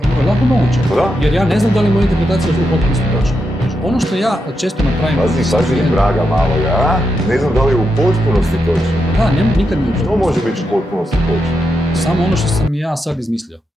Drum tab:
CC |x---x---x---x---|x---x---x---x---|x---x---x---x---|x---x---x-------|
SD |----o-------o---|----o-------o---|----o-------o---|----o-------o---|
T2 |----------------|----------------|----------------|--------------o-|
FT |----------------|----------------|----------------|---------------o|
BD |o-----o---o---o-|o-------o-----o-|o-----o---o---o-|o-------o-------|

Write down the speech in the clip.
lako moguće. Pa da. Jer ja ne znam da li je moja interpretacija u potpunosti Da. točna. Ono što ja često napravim... Pazi, pazi, klijentom- vraga maloga, a? Ne znam da li je u potpunosti točna. Pa da, ne, nikad nije u Što potpunosti može biti u potpunosti točno? Samo ono što sam ja sad izmislio.